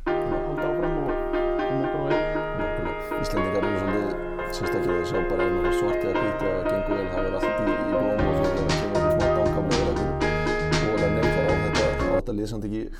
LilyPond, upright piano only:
<<
  \new Staff \with { instrumentName = "Upright piano" } { \time 4/4 \key aes \major \tempo 4 = 118 <ees' f' g'>8 <ees' f' g'>8 <ees' f' bes'>8 <ees' f' g'>8 <ees' f' g'>8 <ees' f' g'>8 <ees' f' g'>8 <ees' f' g'>8 | <ees' aes' bes'>8 <ees' aes' bes'>8 <ees' aes' bes'>8 <ees' aes' bes'>8 <ees' aes' bes'>8 <ees' aes' des''>8 <ees' aes' bes'>8 <f' aes' c''>8~ | <f' aes' c''>8 <f' aes' c''>8 <f' aes' c''>8 <f' aes' c''>8 <f' aes' c''>8 <f' aes' c''>8 <f' aes' c''>8 <f' aes' ees''>8 | <ees' bes' c''>8 <ees' bes' c''>8 <ees' bes' ees''>8 <ees' bes' ees''>8 <ees' bes' ees''>8 <ees' bes' c''>8 <ees' bes' c''>8 <ees' bes' ees''>8 |
<ees' f' g'>8 <ees' f' bes'>8 <ees' f' g'>8 <ees' f' bes'>8 <ees' f' g'>8 <ees' f' g'>8 <ees' f' g'>8 <ees' f' g'>8 | <bes ees' aes'>8 <bes ees' aes'>8 <bes ees' aes'>8 <bes ees' aes'>8 <bes ees' aes'>8 <bes ees' aes'>8 <bes ees' aes'>8 <c' f' aes'>8 | }
  \new Staff \with { instrumentName = "Upright piano" } { \clef bass \time 4/4 \key aes \major <ees, ees>1 | <ees, ees>2.~ <ees, ees>8 <f,, f,>8~ | <f,, f,>2.~ <f,, f,>8 r8 | <c, c>1 |
ees4. r2 r8 | ees4. r2 r8 | }
>>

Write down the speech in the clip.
Já. að halda áfram og koma okkur á EM. Nákvæmlega. Íslendingar eru svolítið sérstaklega að sjá bara annarkvort svart eða hvítt eða það gengur vel, þá er allt í, í blóma og svo þegar það kemur einhver smá dánkabli og verður allir voðalega neikværa á þetta, á þetta liðsamt ekki